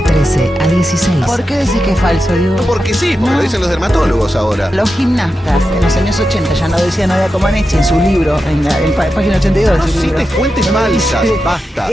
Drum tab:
HH |xxxxxxxxxxxx|xxxxxxxxxxxx|xxxxxxxxxxxx|
SD |---o-o--oo--|---o-----o--|---o-o---o--|
BD |o----oo-----|o----oo----o|o----oo-----|